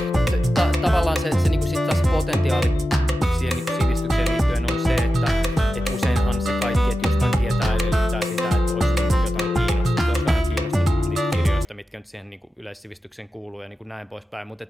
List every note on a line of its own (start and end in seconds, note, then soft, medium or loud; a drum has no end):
0.00 0.59 F3 loud
0.00 0.57 F4 medium
0.00 0.59 A4 medium
0.00 0.59 C5 loud
0.00 0.59 D5 medium
0.14 0.24 A1 medium
0.14 0.26 D4 medium
0.14 mid tom loud
0.14 shaker soft
0.27 finger snap medium
0.27 kick medium
0.27 cross-stick loud
0.27 shaker medium
0.43 mid tom loud
0.43 shaker medium
0.56 0.79 D2 loud
0.56 1.28 D3 medium
0.56 1.29 D4 medium
0.56 0.71 D4 loud
0.56 1.29 F4 medium
0.56 1.29 E5 loud
0.56 clap medium
0.73 finger snap medium
0.73 cross-stick loud
0.73 shaker medium
0.86 1.21 D2 loud
0.86 1.00 A3 loud
0.86 kick loud
0.86 shaker medium
1.03 shaker medium
1.16 finger snap medium
1.16 cross-stick loud
1.32 1.76 F2 loud
1.32 1.44 C4 medium
1.32 shaker medium
1.44 2.06 D3 medium
1.44 2.06 D4 medium
1.44 2.07 F4 medium
1.44 2.07 E5 medium
1.44 kick loud
1.44 shaker medium
1.62 shaker medium
1.75 1.89 D4 medium
1.75 shaker medium
1.91 2.23 E2 loud
1.91 2.02 D4 medium
1.91 finger snap medium
1.91 cross-stick medium
1.91 shaker medium
2.04 2.18 C4 medium
2.04 kick loud
2.04 shaker medium
2.20 shaker medium
2.32 2.64 F2 medium
2.32 2.94 D3 medium
2.32 2.95 D4 medium
2.32 2.95 F4 medium
2.32 2.96 E5 medium
2.32 finger snap medium
2.32 cross-stick medium
2.32 shaker soft
2.49 2.61 C4 medium
2.49 shaker soft
2.62 2.85 D2 loud
2.62 finger snap medium
2.62 kick medium
2.62 cross-stick loud
2.62 shaker medium
2.79 shaker medium
2.92 3.14 C2 medium
2.92 clap medium
2.92 shaker medium
3.08 finger snap medium
3.08 cross-stick medium
3.08 shaker medium
3.20 3.56 E2 loud
3.20 3.63 E3 medium
3.20 3.36 B3 loud
3.20 3.63 E4 medium
3.20 3.64 G4 medium
3.20 3.64 B4 medium
3.20 kick loud
3.20 high agogo medium
3.20 shaker medium
3.38 shaker medium
3.51 finger snap medium
3.51 cross-stick loud
3.51 open hi-hat medium
3.51 shaker medium
3.67 3.79 D4 medium
3.67 finger snap medium
3.67 cross-stick loud
3.67 shaker medium
3.79 4.41 E3 medium
3.79 4.42 E4 medium
3.79 4.42 G4 medium
3.79 4.43 D5 medium
3.79 kick loud
3.79 high agogo medium
3.79 low woodblock medium
3.79 shaker medium
3.97 shaker medium
4.10 4.32 G1 medium
4.10 4.24 E4 medium
4.10 high agogo medium
4.10 shaker medium
4.26 4.38 E4 medium
4.26 finger snap medium
4.26 cross-stick medium
4.26 shaker medium
4.39 4.73 B1 loud
4.39 4.54 D4 medium
4.39 kick loud
4.39 shaker medium
4.55 shaker medium
4.68 5.30 E3 medium
4.68 5.30 E4 medium
4.68 5.30 G4 medium
4.68 5.31 B4 medium
4.68 finger snap medium
4.68 cross-stick medium
4.68 high agogo medium
4.85 4.95 A1 medium
4.85 4.97 E4 medium
4.85 mid tom loud
4.85 shaker soft
4.98 finger snap medium
4.98 kick medium
4.98 cross-stick loud
4.98 low woodblock medium
4.98 shaker medium
5.14 mid tom loud
5.14 high agogo medium
5.14 shaker medium
5.28 5.50 F1 medium
5.28 5.42 E4 medium
5.28 clap medium
5.43 finger snap medium
5.43 cross-stick loud
5.43 shaker medium
5.56 5.91 G1 loud
5.56 5.98 G3 medium
5.56 5.71 A3 loud
5.56 5.99 G4 medium
5.56 5.99 B4 medium
5.56 6.00 D5 medium
5.56 kick loud
5.56 high agogo medium
5.56 shaker medium
5.74 shaker medium
5.86 finger snap medium
5.86 cross-stick loud
5.86 open hi-hat medium
5.86 shaker medium
6.03 6.63 D2 medium
6.03 6.14 B3 medium
6.03 finger snap medium
6.03 cross-stick loud
6.03 shaker medium
6.15 6.77 G3 medium
6.15 6.77 G4 medium
6.15 6.77 B4 medium
6.15 6.78 D5 medium
6.15 kick loud
6.15 high agogo medium
6.15 low woodblock medium
6.15 shaker medium
6.32 shaker medium
6.46 6.59 D4 medium
6.46 high agogo medium
6.46 shaker medium
6.61 6.93 B1 medium
6.61 6.73 D4 medium
6.61 finger snap medium
6.61 cross-stick medium
6.61 shaker medium
6.75 6.89 B3 medium
6.75 kick loud
6.75 shaker medium
6.91 shaker medium
7.03 7.26 D2 medium
7.03 7.62 G3 medium
7.03 7.63 G4 medium
7.03 7.63 B4 medium
7.03 7.63 D5 medium
7.03 finger snap medium
7.03 cross-stick medium
7.03 high agogo medium
7.20 7.32 B3 medium
7.20 mid tom loud
7.20 shaker soft
7.33 7.56 G1 loud
7.33 finger snap medium
7.33 kick medium
7.33 cross-stick loud
7.33 low woodblock medium
7.33 shaker medium
7.49 mid tom loud
7.49 high agogo medium
7.49 shaker medium
7.62 8.19 F1 loud
7.62 8.34 F3 loud
7.62 8.34 F4 medium
7.62 8.35 A4 medium
7.62 8.35 C5 loud
7.62 clap medium
7.79 finger snap medium
7.79 cross-stick loud
7.79 shaker medium
7.92 8.06 A3 loud
7.92 kick loud
7.92 high agogo medium
7.92 shaker medium
8.09 shaker medium
8.22 finger snap medium
8.22 cross-stick loud
8.22 open hi-hat medium
8.22 shaker medium
8.38 8.49 C4 medium
8.38 finger snap medium
8.38 cross-stick loud
8.38 shaker medium
8.50 9.12 F3 medium
8.50 9.12 F4 medium
8.50 9.13 A4 medium
8.50 8.59 B4 medium
8.50 kick loud
8.50 high agogo medium
8.50 low woodblock medium
8.50 shaker medium
8.59 9.16 C5 medium
8.68 shaker medium
8.81 9.12 C2 loud
8.81 8.95 D4 medium
8.81 high agogo medium
8.81 shaker medium
8.97 9.08 D4 medium
8.97 finger snap medium
8.97 cross-stick medium
8.97 shaker medium
9.10 9.44 F1 loud
9.10 9.24 C4 medium
9.10 kick loud
9.10 shaker medium
9.26 shaker medium
9.38 9.98 F3 medium
9.38 9.98 F4 medium
9.38 9.47 G#4 medium
9.38 9.99 C5 medium
9.38 finger snap medium
9.38 cross-stick medium
9.38 high agogo medium
9.46 10.02 A4 medium
9.55 9.65 A1 medium
9.55 9.67 F4 medium
9.55 mid tom medium
9.55 shaker soft
9.68 finger snap medium
9.68 kick loud
9.68 cross-stick loud
9.68 low woodblock medium
9.68 shaker medium
9.85 mid tom loud
9.85 high agogo medium
9.85 shaker medium
9.97 10.20 D2 loud
9.97 10.69 D3 medium
9.97 10.70 D4 medium
9.97 10.70 E4 medium
9.97 10.12 F4 loud
9.97 10.71 F4 medium
9.97 clap medium
10.14 finger snap medium
10.14 cross-stick loud
10.14 shaker medium
10.28 10.62 D2 loud
10.28 10.42 E4 loud
10.28 kick loud
10.28 high agogo medium
10.28 shaker medium
10.44 shaker medium
10.57 finger snap medium
10.57 cross-stick loud
10.73 11.17 F2 medium
10.73 10.85 D4 medium
10.73 shaker medium
10.85 11.47 D3 medium
10.85 11.48 D4 medium
10.85 11.48 E4 medium
10.85 11.49 F4 medium
10.85 kick loud
10.85 high agogo medium
10.85 low woodblock medium
10.85 shaker medium
11.03 shaker medium
11.16 11.30 D4 medium
11.16 high agogo medium
11.16 shaker medium
11.32 11.64 E2 medium
11.32 11.44 C4 medium
11.32 finger snap medium
11.32 cross-stick medium
11.32 shaker medium
11.45 11.59 D4 medium
11.45 kick loud
11.45 shaker medium
11.61 shaker medium